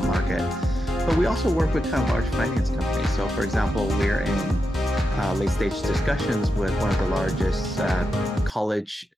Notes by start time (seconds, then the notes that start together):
Already playing: F3 G#3 C4
0.03 F1 C4 F4 G#4 F5, closed hi-hat, shaker
0.15 G4, kick, clap, closed hi-hat, shaker
0.27 C4, shaker
0.39 F2 C4 F4 G#4 F5, open hi-hat
0.51 closed hi-hat, shaker
0.63 C4, kick, closed hi-hat, shaker
0.75 C4, shaker
0.87 F1 C4 F4 G#4 F5, open hi-hat
1.00 closed hi-hat, shaker
1.11 kick, clap, closed hi-hat, shaker
1.24 C2 C4 F4 G#4 F5, clap, shaker
1.36 open hi-hat
1.48 closed hi-hat, shaker
1.60 C2 D#3 G3 C4 D#4 G4 D#5, kick, closed hi-hat, shaker
1.72 C4, shaker
1.84 C4, open hi-hat
1.96 C2 C4 D#4 G4 D#5, closed hi-hat, shaker
2.08 F4, kick, clap, closed hi-hat, shaker
2.21 C4, shaker
2.32 G1 C4 D#4 G4 D#5, open hi-hat
2.45 closed hi-hat, shaker
2.57 C4, kick, closed hi-hat, shaker
2.69 C4, shaker
2.81 A#1 C4 D#4 G4 D#5, open hi-hat
2.93 closed hi-hat, shaker
3.05 kick, clap, closed hi-hat, shaker
3.17 C2 C4 D#4 G4 D#5, shaker
3.29 open hi-hat
3.42 closed hi-hat, shaker
3.53 G1 C4 D#4 G4 D#5, kick, closed hi-hat, shaker
3.66 C4, kick, shaker
3.78 C4, open hi-hat
3.90 C2 C4 D#4 G4 D#5, closed hi-hat, shaker
4.02 F4, kick, clap, closed hi-hat, shaker
4.14 C4, shaker
4.26 G1 C4 D#4 G4 D#5, open hi-hat
4.38 closed hi-hat, shaker
4.50 C4, kick, closed hi-hat, shaker
4.62 C4, shaker
4.74 C2 C4 D#4 G4 D#5, open hi-hat
4.87 closed hi-hat, shaker
4.98 kick, clap, closed hi-hat, shaker
5.11 C2 C4 D#4 G4 D#5, clap, shaker
5.23 open hi-hat
5.35 closed hi-hat, shaker
5.47 G#1 C3 G#3 A#3 C4 G#4 A#4 D#5, kick, closed hi-hat, ride, shaker
5.59 D#4, shaker
5.71 D#4, open hi-hat, ride
5.83 G#1 C4 D#4 G#4 A#4 D#5, closed hi-hat, shaker
5.95 G#4, kick, clap, closed hi-hat, ride, shaker
6.07 D#4, high conga, low conga, shaker
6.19 G#2 C4 D#4 G#4 A#4 D#5, open hi-hat, ride, high woodblock
6.32 closed hi-hat, shaker
6.44 D#4, kick, closed hi-hat, ride, shaker
6.56 D#4, low conga, shaker
6.68 D#1 C4 G#4 A#4 D#5, open hi-hat, ride
6.80 closed hi-hat, shaker
6.92 kick, clap, closed hi-hat, ride, shaker
7.04 G#1 C4 G#4 A#4 D#5, shaker
7.16 open hi-hat, ride, low conga
7.29 closed hi-hat, high conga, shaker
7.40 D#2 C4 G#4 A#4 D#5, kick, closed hi-hat, ride, shaker
7.53 G#3, shaker
7.65 G#3, open hi-hat, ride
7.77 G#1 G#3 C4 G#4 A#4 D#5, closed hi-hat, shaker
7.89 G4, kick, clap, closed hi-hat, ride, shaker
8.01 G#3, high conga, low conga, shaker
8.13 G#2 G#3 C4 G#4 A#4 D#5, open hi-hat, ride, high woodblock
8.25 closed hi-hat, shaker
8.37 G#3, kick, closed hi-hat, ride, shaker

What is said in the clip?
market. But we also work with kind of large finance companies. So, for example, we're in uh, late stage discussions with one of the largest uh, college